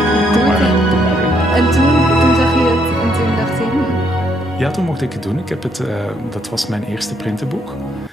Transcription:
Already playing: D#2 D#3 G#3 B3 D#4 F#4 G#4 B4 F#5 B5 G#6
0.14 D#3 D#4 F#4 D#5
0.34 B3 D#4 B4 F#5
0.52 D#2 F#3 D#4 F#4 D#5 F#5 B5 F#6
0.73 B3 D#4 B4 F#5
0.91 B3 D#4 F#4 D#5
1.09 D#3 B3 D#4 B4 F#5 D#6
1.29 E2 E3 G#3 E4 G#4 E5 G#5 B5 E6
1.50 B3 E4 B4 B5
1.70 B2 G#3 G#4 E5 G#5
1.91 B3 E4 B4 B5
2.09 E2 G#3 G#4 E5 G#5
2.30 B3 E4 B4 B5
2.50 G#3 B3 G#4 E5 G#5
2.71 B3 E4 B4 B5
2.90 F#2 C#3 A#3 C#4 F#4 C#5 F#5 A#5 C#6
3.12 F#3 C#4 A#4 F#5
3.34 C#3 A#3 F#4 C#5
3.56 F#3 C#4 A#4 F#5
3.76 F#2 A#3 F#4 C#5
3.98 F#3 C#4 A#4 F#5
4.18 F#3 A#3 F#4 C#5
4.39 F#3 C#4 A#4 F#5
4.58 G#2 D#3 B3 B4
4.85 D#3
5.00 A#3
5.11 D#4
5.36 D#4 B4
5.62 D#4
5.77 C#4
5.89 B3
6.14 G#2 B3 G#4
6.42 D#3
6.54 A#4
6.67 D#4
6.92 D#3 A#3 A#4
7.19 D#4
7.30 B3
7.44 B3
7.68 C#2 E3 C#4 G#4
7.94 G#2

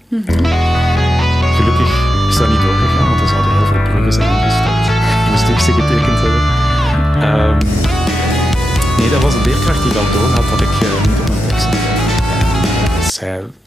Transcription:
0.29 E1 E2
0.45 E4
0.52 G#3 F#4
0.75 E1 B3
0.97 E1 F#3 G#4
1.19 E1 B3 B4
1.42 G#3 C#5
1.67 E1 F#3
1.87 B1 G#3 D5
2.13 G1 G2
2.36 D2 G3
2.59 G1 B3
2.82 E1 E3
3.02 E1 B3 C#5
3.28 G1 G3
3.51 G1 E3
3.74 G1 G3
3.96 A1 A2
4.20 A3 F#4
4.43 A1 C#4
4.65 A1 F#3 G#4
4.88 A1 C#4 A4
5.11 A3
5.34 A1 F#3
5.57 E2 A3 C#5
5.80 D2 D3 D5
6.02 A1 A3 D5
6.25 D2 D4
6.49 B1 D3
6.70 B1 D4
6.93 D2 A3
7.16 D2 D3
7.39 D2 A3
7.61 E1 E2, kick, open hi-hat
7.84 G#3 F#4, kick, open hi-hat
8.07 E1 B3, snare, open hi-hat
8.30 E1 F#3 G#4, open hi-hat
8.53 E1 B3 B4, kick, open hi-hat
8.76 G#3 C#5, kick, open hi-hat
8.99 E1 F#3, snare, open hi-hat
9.22 B1 G#3 D5, kick, open hi-hat
9.45 G1 G2, kick, open hi-hat
9.68 D2 G3, kick, open hi-hat
9.91 G1 B3, snare, open hi-hat
10.14 E1 E3, open hi-hat
10.36 E1 B3, kick, open hi-hat
10.59 G1 G3, kick, open hi-hat
10.81 G1 E3, snare, open hi-hat
11.05 B1 G3, kick, open hi-hat
11.27 A1 A2, kick, open hi-hat
11.50 A3 F#4, kick, open hi-hat
11.73 A1 C#4, snare, open hi-hat
11.95 A1 F#3 G#4, open hi-hat
12.08 A4, snare
12.18 A1 C#4, kick, open hi-hat
12.41 A3, kick, open hi-hat
12.54 G#4
12.64 A1 F#3, snare, open hi-hat
12.86 E2 A3, kick, open hi-hat
12.98 A4

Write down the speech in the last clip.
Mm -hmm. Gelukkig is dat niet doorgegaan, want er zouden heel veel bruggen zijn ingestort. Moest ik ze getekend hebben. Um, nee, dat was een leerkracht die wel door had dat ik uh, niet op mijn plek zat. En uh, zij,